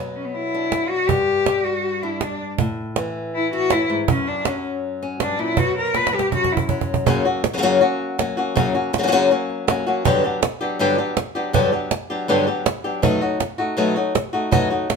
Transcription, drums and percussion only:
0, 0, Header, 1, 2, 480
1, 0, Start_track
1, 0, Tempo, 373134
1, 1409, Time_signature, 4, 2, 24, 8
1, 19246, End_track
2, 0, Start_track
2, 0, Title_t, "Cajon"
2, 686, Note_on_c, 9, 38, 31
2, 815, Note_off_c, 9, 38, 0
2, 925, Note_on_c, 9, 38, 87
2, 1054, Note_off_c, 9, 38, 0
2, 1402, Note_on_c, 9, 36, 93
2, 1531, Note_off_c, 9, 36, 0
2, 1883, Note_on_c, 9, 38, 90
2, 2012, Note_off_c, 9, 38, 0
2, 2841, Note_on_c, 9, 38, 89
2, 2969, Note_off_c, 9, 38, 0
2, 3325, Note_on_c, 9, 36, 96
2, 3453, Note_off_c, 9, 36, 0
2, 3809, Note_on_c, 9, 38, 91
2, 3938, Note_off_c, 9, 38, 0
2, 4764, Note_on_c, 9, 38, 97
2, 4893, Note_off_c, 9, 38, 0
2, 5251, Note_on_c, 9, 36, 110
2, 5379, Note_off_c, 9, 36, 0
2, 5492, Note_on_c, 9, 38, 33
2, 5620, Note_off_c, 9, 38, 0
2, 5728, Note_on_c, 9, 38, 99
2, 5857, Note_off_c, 9, 38, 0
2, 5963, Note_on_c, 9, 38, 33
2, 6092, Note_off_c, 9, 38, 0
2, 6691, Note_on_c, 9, 38, 98
2, 6820, Note_off_c, 9, 38, 0
2, 7164, Note_on_c, 9, 36, 100
2, 7293, Note_off_c, 9, 36, 0
2, 7647, Note_on_c, 9, 38, 81
2, 7775, Note_off_c, 9, 38, 0
2, 7804, Note_on_c, 9, 38, 97
2, 7933, Note_off_c, 9, 38, 0
2, 7967, Note_on_c, 9, 38, 89
2, 8095, Note_off_c, 9, 38, 0
2, 8131, Note_on_c, 9, 36, 82
2, 8260, Note_off_c, 9, 36, 0
2, 8290, Note_on_c, 9, 36, 67
2, 8418, Note_off_c, 9, 36, 0
2, 8452, Note_on_c, 9, 36, 102
2, 8580, Note_off_c, 9, 36, 0
2, 8605, Note_on_c, 9, 36, 92
2, 8734, Note_off_c, 9, 36, 0
2, 8764, Note_on_c, 9, 36, 78
2, 8893, Note_off_c, 9, 36, 0
2, 8926, Note_on_c, 9, 36, 93
2, 9055, Note_off_c, 9, 36, 0
2, 9090, Note_on_c, 9, 36, 104
2, 9218, Note_off_c, 9, 36, 0
2, 9338, Note_on_c, 9, 38, 34
2, 9467, Note_off_c, 9, 38, 0
2, 9569, Note_on_c, 9, 38, 102
2, 9698, Note_off_c, 9, 38, 0
2, 10300, Note_on_c, 9, 38, 35
2, 10429, Note_off_c, 9, 38, 0
2, 10538, Note_on_c, 9, 38, 106
2, 10666, Note_off_c, 9, 38, 0
2, 11023, Note_on_c, 9, 36, 103
2, 11151, Note_off_c, 9, 36, 0
2, 11261, Note_on_c, 9, 38, 33
2, 11390, Note_off_c, 9, 38, 0
2, 11501, Note_on_c, 9, 38, 102
2, 11629, Note_off_c, 9, 38, 0
2, 11743, Note_on_c, 9, 38, 33
2, 11872, Note_off_c, 9, 38, 0
2, 12222, Note_on_c, 9, 38, 36
2, 12350, Note_off_c, 9, 38, 0
2, 12455, Note_on_c, 9, 38, 110
2, 12584, Note_off_c, 9, 38, 0
2, 12934, Note_on_c, 9, 36, 104
2, 13062, Note_off_c, 9, 36, 0
2, 13414, Note_on_c, 9, 38, 107
2, 13542, Note_off_c, 9, 38, 0
2, 13653, Note_on_c, 9, 38, 35
2, 13781, Note_off_c, 9, 38, 0
2, 14135, Note_on_c, 9, 38, 36
2, 14263, Note_off_c, 9, 38, 0
2, 14367, Note_on_c, 9, 38, 94
2, 14495, Note_off_c, 9, 38, 0
2, 14848, Note_on_c, 9, 36, 103
2, 14977, Note_off_c, 9, 36, 0
2, 15094, Note_on_c, 9, 38, 34
2, 15223, Note_off_c, 9, 38, 0
2, 15323, Note_on_c, 9, 38, 109
2, 15451, Note_off_c, 9, 38, 0
2, 16288, Note_on_c, 9, 38, 109
2, 16416, Note_off_c, 9, 38, 0
2, 16766, Note_on_c, 9, 36, 99
2, 16894, Note_off_c, 9, 36, 0
2, 17243, Note_on_c, 9, 38, 113
2, 17372, Note_off_c, 9, 38, 0
2, 18207, Note_on_c, 9, 38, 108
2, 18336, Note_off_c, 9, 38, 0
2, 18683, Note_on_c, 9, 36, 112
2, 18812, Note_off_c, 9, 36, 0
2, 19167, Note_on_c, 9, 38, 106
2, 19246, Note_off_c, 9, 38, 0
2, 19246, End_track
0, 0, End_of_file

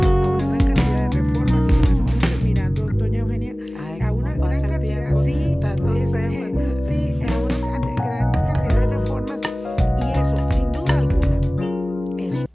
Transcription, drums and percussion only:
0, 0, Header, 1, 2, 480
1, 0, Start_track
1, 0, Tempo, 722892
1, 17, Time_signature, 4, 2, 24, 8
1, 8273, End_track
2, 0, Start_track
2, 0, Title_t, "Drums"
2, 17, Note_on_c, 9, 36, 92
2, 17, Note_on_c, 9, 42, 75
2, 84, Note_off_c, 9, 36, 0
2, 84, Note_off_c, 9, 42, 0
2, 160, Note_on_c, 9, 42, 33
2, 227, Note_off_c, 9, 42, 0
2, 261, Note_on_c, 9, 42, 62
2, 328, Note_off_c, 9, 42, 0
2, 398, Note_on_c, 9, 36, 98
2, 399, Note_on_c, 9, 42, 57
2, 465, Note_off_c, 9, 36, 0
2, 465, Note_off_c, 9, 42, 0
2, 503, Note_on_c, 9, 42, 81
2, 517, Note_on_c, 9, 38, 99
2, 570, Note_off_c, 9, 42, 0
2, 584, Note_off_c, 9, 38, 0
2, 647, Note_on_c, 9, 42, 33
2, 713, Note_off_c, 9, 42, 0
2, 741, Note_on_c, 9, 42, 72
2, 808, Note_off_c, 9, 42, 0
2, 894, Note_on_c, 9, 42, 44
2, 960, Note_off_c, 9, 42, 0
2, 980, Note_on_c, 9, 42, 75
2, 1047, Note_off_c, 9, 42, 0
2, 1124, Note_on_c, 9, 36, 87
2, 1125, Note_on_c, 9, 42, 32
2, 1139, Note_on_c, 9, 38, 34
2, 1190, Note_off_c, 9, 36, 0
2, 1191, Note_off_c, 9, 42, 0
2, 1206, Note_off_c, 9, 38, 0
2, 1218, Note_on_c, 9, 36, 94
2, 1232, Note_on_c, 9, 42, 68
2, 1284, Note_off_c, 9, 36, 0
2, 1298, Note_off_c, 9, 42, 0
2, 1378, Note_on_c, 9, 42, 42
2, 1387, Note_on_c, 9, 38, 32
2, 1445, Note_off_c, 9, 42, 0
2, 1453, Note_off_c, 9, 38, 0
2, 1463, Note_on_c, 9, 42, 74
2, 1482, Note_on_c, 9, 38, 110
2, 1529, Note_off_c, 9, 42, 0
2, 1548, Note_off_c, 9, 38, 0
2, 1600, Note_on_c, 9, 42, 30
2, 1666, Note_off_c, 9, 42, 0
2, 1699, Note_on_c, 9, 42, 64
2, 1765, Note_off_c, 9, 42, 0
2, 1833, Note_on_c, 9, 42, 47
2, 1900, Note_off_c, 9, 42, 0
2, 4835, Note_on_c, 9, 38, 46
2, 4901, Note_off_c, 9, 38, 0
2, 4979, Note_on_c, 9, 38, 46
2, 5045, Note_off_c, 9, 38, 0
2, 5199, Note_on_c, 9, 48, 48
2, 5265, Note_off_c, 9, 48, 0
2, 5294, Note_on_c, 9, 47, 60
2, 5361, Note_off_c, 9, 47, 0
2, 5536, Note_on_c, 9, 43, 81
2, 5603, Note_off_c, 9, 43, 0
2, 5678, Note_on_c, 9, 43, 65
2, 5744, Note_off_c, 9, 43, 0
2, 5776, Note_on_c, 9, 42, 55
2, 5777, Note_on_c, 9, 36, 83
2, 5843, Note_off_c, 9, 36, 0
2, 5843, Note_off_c, 9, 42, 0
2, 6017, Note_on_c, 9, 42, 49
2, 6083, Note_off_c, 9, 42, 0
2, 6158, Note_on_c, 9, 42, 48
2, 6225, Note_off_c, 9, 42, 0
2, 6259, Note_on_c, 9, 42, 79
2, 6273, Note_on_c, 9, 37, 96
2, 6326, Note_off_c, 9, 42, 0
2, 6340, Note_off_c, 9, 37, 0
2, 6496, Note_on_c, 9, 36, 80
2, 6496, Note_on_c, 9, 42, 65
2, 6562, Note_off_c, 9, 36, 0
2, 6562, Note_off_c, 9, 42, 0
2, 6649, Note_on_c, 9, 42, 42
2, 6715, Note_off_c, 9, 42, 0
2, 6735, Note_on_c, 9, 42, 54
2, 6802, Note_off_c, 9, 42, 0
2, 6881, Note_on_c, 9, 42, 31
2, 6895, Note_on_c, 9, 37, 29
2, 6947, Note_off_c, 9, 42, 0
2, 6962, Note_off_c, 9, 37, 0
2, 6976, Note_on_c, 9, 36, 72
2, 6986, Note_on_c, 9, 42, 51
2, 7043, Note_off_c, 9, 36, 0
2, 7052, Note_off_c, 9, 42, 0
2, 7129, Note_on_c, 9, 42, 41
2, 7138, Note_on_c, 9, 37, 30
2, 7196, Note_off_c, 9, 42, 0
2, 7204, Note_off_c, 9, 37, 0
2, 7214, Note_on_c, 9, 42, 67
2, 7233, Note_on_c, 9, 37, 101
2, 7280, Note_off_c, 9, 42, 0
2, 7299, Note_off_c, 9, 37, 0
2, 7372, Note_on_c, 9, 36, 78
2, 7439, Note_off_c, 9, 36, 0
2, 7450, Note_on_c, 9, 42, 50
2, 7459, Note_on_c, 9, 36, 68
2, 7516, Note_off_c, 9, 42, 0
2, 7526, Note_off_c, 9, 36, 0
2, 7588, Note_on_c, 9, 42, 39
2, 7654, Note_off_c, 9, 42, 0
2, 8273, End_track
0, 0, End_of_file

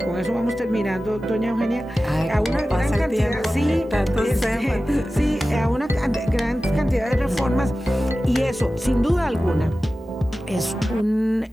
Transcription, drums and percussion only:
0, 0, Header, 1, 2, 480
1, 0, Start_track
1, 0, Time_signature, 4, 2, 24, 8
1, 0, Key_signature, 0, "minor"
1, 0, Tempo, 491803
1, 10743, End_track
2, 0, Start_track
2, 0, Title_t, "Drums"
2, 1919, Note_on_c, 9, 36, 101
2, 2016, Note_off_c, 9, 36, 0
2, 2287, Note_on_c, 9, 36, 100
2, 2384, Note_off_c, 9, 36, 0
2, 2397, Note_on_c, 9, 26, 102
2, 2495, Note_off_c, 9, 26, 0
2, 2878, Note_on_c, 9, 36, 94
2, 2976, Note_off_c, 9, 36, 0
2, 3118, Note_on_c, 9, 36, 104
2, 3215, Note_off_c, 9, 36, 0
2, 3360, Note_on_c, 9, 26, 107
2, 3458, Note_off_c, 9, 26, 0
2, 4207, Note_on_c, 9, 36, 97
2, 4305, Note_off_c, 9, 36, 0
2, 4318, Note_on_c, 9, 26, 104
2, 4415, Note_off_c, 9, 26, 0
2, 4560, Note_on_c, 9, 36, 81
2, 4658, Note_off_c, 9, 36, 0
2, 5037, Note_on_c, 9, 36, 105
2, 5135, Note_off_c, 9, 36, 0
2, 5280, Note_on_c, 9, 26, 105
2, 5377, Note_off_c, 9, 26, 0
2, 5517, Note_on_c, 9, 36, 87
2, 5615, Note_off_c, 9, 36, 0
2, 5758, Note_on_c, 9, 36, 106
2, 5855, Note_off_c, 9, 36, 0
2, 6126, Note_on_c, 9, 36, 101
2, 6224, Note_off_c, 9, 36, 0
2, 6236, Note_on_c, 9, 26, 100
2, 6334, Note_off_c, 9, 26, 0
2, 6717, Note_on_c, 9, 36, 95
2, 6815, Note_off_c, 9, 36, 0
2, 6957, Note_on_c, 9, 36, 105
2, 7054, Note_off_c, 9, 36, 0
2, 7198, Note_on_c, 9, 26, 106
2, 7296, Note_off_c, 9, 26, 0
2, 8046, Note_on_c, 9, 36, 100
2, 8144, Note_off_c, 9, 36, 0
2, 8156, Note_on_c, 9, 26, 95
2, 8254, Note_off_c, 9, 26, 0
2, 8399, Note_on_c, 9, 36, 87
2, 8497, Note_off_c, 9, 36, 0
2, 8877, Note_on_c, 9, 36, 105
2, 8975, Note_off_c, 9, 36, 0
2, 9118, Note_on_c, 9, 48, 55
2, 9215, Note_off_c, 9, 48, 0
2, 9357, Note_on_c, 9, 45, 85
2, 9455, Note_off_c, 9, 45, 0
2, 9486, Note_on_c, 9, 43, 83
2, 9583, Note_off_c, 9, 43, 0
2, 9598, Note_on_c, 9, 36, 103
2, 9598, Note_on_c, 9, 38, 50
2, 9695, Note_off_c, 9, 36, 0
2, 9696, Note_off_c, 9, 38, 0
2, 9966, Note_on_c, 9, 36, 101
2, 10064, Note_off_c, 9, 36, 0
2, 10078, Note_on_c, 9, 38, 55
2, 10176, Note_off_c, 9, 38, 0
2, 10557, Note_on_c, 9, 36, 89
2, 10557, Note_on_c, 9, 38, 60
2, 10654, Note_off_c, 9, 36, 0
2, 10655, Note_off_c, 9, 38, 0
2, 10743, End_track
0, 0, End_of_file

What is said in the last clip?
con eso vamos terminando, doña Eugenia, a una gran cantidad, sí, este, sí, a una gran cantidad de reformas y eso, sin duda alguna, es un